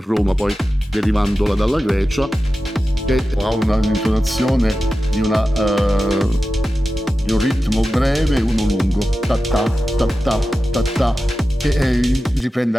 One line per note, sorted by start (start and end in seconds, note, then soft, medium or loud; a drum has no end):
0.16 7.07 E4 medium
0.16 kick loud
0.16 closed hi-hat medium
0.28 0.38 F#1 medium
0.28 closed hi-hat soft
0.28 closed hi-hat medium
0.38 0.49 F#1 loud
0.38 closed hi-hat medium
0.49 snare soft
0.49 closed hi-hat medium
0.54 7.07 A4 medium
0.59 7.07 C#5 medium
0.59 kick loud
0.59 snare loud
0.59 closed hi-hat medium
0.71 0.81 F#1 medium
0.71 closed hi-hat medium
0.81 0.93 F#1 loud
0.81 closed hi-hat medium
0.93 snare soft
0.93 closed hi-hat medium
1.03 kick loud
1.03 closed hi-hat medium
1.14 1.24 F#1 medium
1.14 closed hi-hat medium
1.14 closed hi-hat soft
1.25 1.35 F#1 medium
1.25 snare soft
1.25 closed hi-hat medium
1.36 1.46 F#1 medium
1.36 closed hi-hat soft
1.36 closed hi-hat medium
1.46 kick loud
1.46 snare loud
1.46 closed hi-hat medium
1.57 1.67 F#1 medium
1.57 snare soft
1.57 closed hi-hat medium
1.68 1.79 F#1 loud
1.68 closed hi-hat medium
1.79 closed hi-hat medium
1.89 kick loud
1.89 closed hi-hat medium
2.01 2.10 F#1 medium
2.01 closed hi-hat medium
2.11 2.22 F#1 loud
2.11 closed hi-hat medium
2.22 closed hi-hat medium
2.32 kick loud
2.32 snare loud
2.32 closed hi-hat medium
2.44 2.53 F#1 medium
2.44 snare soft
2.44 closed hi-hat medium
2.54 2.65 F#1 loud
2.54 closed hi-hat medium
2.65 snare soft
2.65 closed hi-hat medium
2.76 kick loud
2.76 closed hi-hat medium
2.76 open hi-hat medium
2.87 2.97 F#1 medium
2.87 closed hi-hat soft
2.87 closed hi-hat medium
2.97 3.08 F#1 medium
2.97 closed hi-hat medium
3.08 3.19 F#1 medium
3.08 closed hi-hat medium
3.18 kick loud
3.18 snare loud
3.18 closed hi-hat medium
3.30 3.40 F#1 medium
3.30 closed hi-hat medium
3.40 3.52 F#1 loud
3.40 closed hi-hat medium
3.52 closed hi-hat soft
3.52 closed hi-hat medium
3.62 kick loud
3.62 closed hi-hat medium
3.73 3.83 F#1 medium
3.73 closed hi-hat medium
3.73 closed hi-hat soft
3.83 3.95 F#1 loud
3.83 closed hi-hat medium
3.95 snare soft
3.95 closed hi-hat medium
4.05 kick loud
4.05 snare loud
4.05 closed hi-hat medium
4.16 4.26 F#1 medium
4.16 closed hi-hat medium
4.27 4.38 F#1 loud
4.27 closed hi-hat medium
4.38 snare soft
4.38 closed hi-hat medium
4.48 kick loud
4.48 closed hi-hat medium
4.60 4.69 F#1 medium
4.60 closed hi-hat soft
4.70 4.81 F#1 medium
4.70 snare soft
4.70 closed hi-hat medium
4.81 4.91 F#1 medium
4.81 closed hi-hat soft
4.81 closed hi-hat medium
4.91 kick loud
4.91 snare loud
4.91 closed hi-hat medium
5.02 5.13 F#1 medium
5.02 snare soft
5.02 closed hi-hat medium
5.12 5.24 F#1 loud
5.12 closed hi-hat medium
5.24 closed hi-hat soft
5.35 kick loud
5.35 closed hi-hat medium
5.46 5.56 F#1 medium
5.46 closed hi-hat medium
5.56 5.67 F#1 loud
5.56 closed hi-hat medium
5.67 closed hi-hat medium
5.77 kick loud
5.77 snare loud
5.77 closed hi-hat medium
5.89 5.99 F#1 medium
5.89 snare soft
5.89 closed hi-hat medium
5.99 6.11 F#1 loud
5.99 closed hi-hat medium
6.11 snare soft
6.11 closed hi-hat soft
6.21 kick loud
6.21 closed hi-hat medium
6.21 open hi-hat medium
6.32 6.42 F#1 medium
6.32 closed hi-hat soft
6.43 6.53 F#1 medium
6.43 closed hi-hat medium
6.54 6.64 F#1 medium
6.54 closed hi-hat soft
6.64 kick loud
6.64 snare loud
6.64 closed hi-hat medium
6.75 6.85 F#1 medium
6.75 closed hi-hat soft
6.86 6.97 F#1 loud
6.86 closed hi-hat medium
6.97 closed hi-hat soft
7.07 12.40 F4 medium
7.07 kick loud
7.07 closed hi-hat medium
7.19 7.28 G1 medium
7.19 closed hi-hat soft
7.29 7.40 G1 loud
7.29 closed hi-hat medium
7.29 open hi-hat loud
7.40 snare soft
7.40 closed hi-hat medium
7.48 12.40 A#4 medium
7.48 kick loud
7.48 snare loud
7.48 closed hi-hat medium
7.55 12.40 D5 medium
7.62 7.71 G1 medium
7.62 closed hi-hat soft
7.72 7.83 G1 loud
7.72 closed hi-hat medium
7.72 open hi-hat medium
7.83 snare soft
7.83 closed hi-hat soft
7.94 kick loud
7.94 closed hi-hat medium
8.05 8.15 G1 medium
8.05 closed hi-hat soft
8.15 8.26 G1 medium
8.15 snare soft
8.15 closed hi-hat medium
8.15 open hi-hat loud
8.26 8.37 G1 medium
8.26 closed hi-hat soft
8.36 kick loud
8.36 snare loud
8.36 closed hi-hat medium
8.48 8.58 G1 medium
8.48 snare medium
8.48 closed hi-hat soft
8.58 8.70 G1 loud
8.58 closed hi-hat medium
8.58 open hi-hat medium
8.70 closed hi-hat soft
8.79 kick loud
8.79 closed hi-hat medium
8.91 9.01 G1 medium
8.91 closed hi-hat medium
9.01 9.13 G1 loud
9.01 closed hi-hat medium
9.01 open hi-hat loud
9.13 closed hi-hat soft
9.23 kick loud
9.23 snare loud
9.23 closed hi-hat medium
9.34 9.44 G1 medium
9.34 snare soft
9.34 closed hi-hat soft
9.44 9.56 G1 loud
9.44 closed hi-hat medium
9.44 open hi-hat medium
9.56 snare soft
9.56 closed hi-hat soft
9.66 kick loud
9.66 closed hi-hat medium
9.66 open hi-hat medium
9.77 9.87 G1 medium
9.77 closed hi-hat soft
9.88 9.99 G1 medium
9.88 closed hi-hat medium
9.88 open hi-hat loud
9.99 10.09 G1 medium
9.99 closed hi-hat soft
10.09 kick loud
10.09 snare loud
10.09 closed hi-hat medium
10.21 10.30 G1 medium
10.21 closed hi-hat soft
10.31 10.42 G1 loud
10.31 closed hi-hat medium
10.31 open hi-hat medium
10.42 closed hi-hat soft
10.53 kick loud
10.53 closed hi-hat medium
10.64 10.74 G1 medium
10.64 closed hi-hat soft
10.74 10.85 G1 loud
10.74 closed hi-hat medium
10.74 open hi-hat loud
10.86 snare medium
10.86 closed hi-hat medium
10.95 kick loud
10.95 snare loud
10.95 closed hi-hat medium
11.07 11.17 G1 medium
11.07 closed hi-hat medium
11.17 11.29 G1 loud
11.17 closed hi-hat medium
11.17 open hi-hat medium
11.29 snare soft
11.29 closed hi-hat medium
11.39 kick loud
11.39 closed hi-hat medium
11.50 11.60 G1 medium
11.50 closed hi-hat soft
11.60 11.71 G1 medium
11.60 snare soft
11.60 closed hi-hat medium
11.60 open hi-hat loud
11.72 11.82 G1 medium
11.72 closed hi-hat soft
11.82 kick loud
11.82 snare loud
11.82 closed hi-hat medium
11.93 12.03 G1 medium
11.93 snare soft
11.93 closed hi-hat soft
12.04 12.15 G1 loud
12.04 closed hi-hat medium
12.04 open hi-hat medium
12.14 closed hi-hat soft
12.25 kick loud
12.25 closed hi-hat medium
12.37 12.40 G1 medium
12.37 closed hi-hat medium